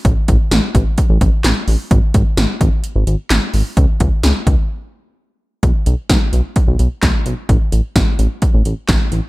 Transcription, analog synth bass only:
X:1
M:4/4
L:1/16
Q:1/4=129
K:Alyd
V:1 name="Analog synth bass" clef=bass
A,,, z A,,, z A,,, z A,,, z2 A,,, A,,, z A,,, z A,,, z | G,,, z G,,, z G,,, z G,,, z2 G,,, G,,, z G,,, z G,,, z | C,, z C,, z C,, z C,, z8 z | B,,, z B,,, z B,,, z B,,, z2 B,,, B,,, z B,,, z B,,, z |
A,,, z A,,, z A,,, z A,,, z2 A,,, A,,, z A,,, z A,,, z |]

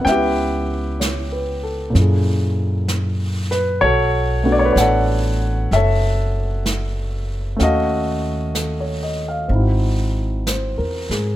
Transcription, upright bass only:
X:1
M:4/4
L:1/8
Q:"Swing" 1/4=64
K:Bdor
V:1 name="Upright bass" clef=bass
C,,4 F,,4 | B,,,2 A,,,2 F,,,4 | ^D,,4 G,,,2- (3G,,, E,, G,, |]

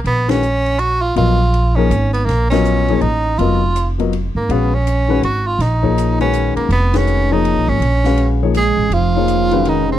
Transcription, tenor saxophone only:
X:1
M:3/4
L:1/16
Q:"Swing" 1/4=163
K:Bbphr
V:1 name="Tenor saxophone"
C2 D6 G2 F2 | F6 D4 C2 | B,2 D6 E4 | F4- F z4 z B,2 |
C2 D6 G2 F2 | E6 D4 B,2 | C2 D4 E4 D2- | D4- D z3 A4 |
F8 E2 D2 |]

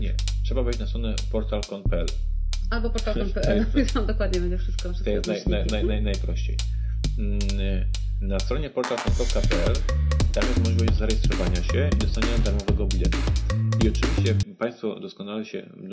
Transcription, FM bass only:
X:1
M:4/4
L:1/16
Q:"Swing 16ths" 1/4=133
K:F
V:1 name="FM bass" clef=bass
G,,,12- G,,,2 z2 | D,,,12- D,,,2 F,,,2- | F,,,12- F,,,2 z2 | A,,,12- A,,,2 G,,,2- |
G,,,12 z4 | D,,,3 D,,,4 D,,3 D,,,3 F,,3 | F,,,3 F,,,4 F,,2 C,, F,,,3 F,,, C,, z | A,,,3 A,,,4 A,,3 A,,,3 G,,3 |]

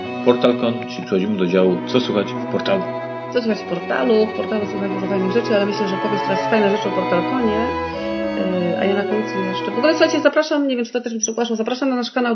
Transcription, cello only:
X:1
M:2/4
L:1/8
Q:1/4=106
K:B
V:1 name="Cello" clef=bass
B,,3 z | B,,4- | B,,4 | F,,4 |
B,,4 | [K:E] C,4 | B,,2 E,,2 | C,,2 A,,2 |
B,,2 B,, z |]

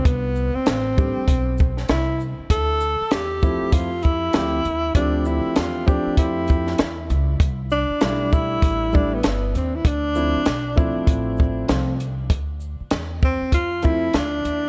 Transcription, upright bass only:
X:1
M:4/4
L:1/16
Q:"Swing 16ths" 1/4=98
K:Ddor
V:1 name="Upright bass" clef=bass
C,,3 z A,,,3 z B,,,4 C,,3 z | D,,3 z E,,3 z F,,4 D,,2 _E,,2 | D,,3 z E,,3 z F,,4 E,,2 ^C,,2 | C,,3 z B,,,4 A,,,4 G,,,2 _E,,2 |
D,,3 z B,,,3 z A,,,4 C,,4 | D,,3 z E,,3 z F,,4 D,,2 _E,,2 |]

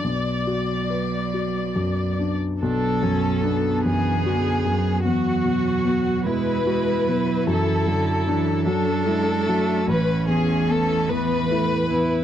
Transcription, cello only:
X:1
M:6/8
L:1/16
Q:3/8=50
K:Bdor
V:1 name="Cello" clef=bass
F,8- F,3 z | F,6 E,2 D,2 F,2 | F,6 G,2 G,2 F,2 | E,2 D,2 E,2 F,2 G,2 A,2 |
E,12 |]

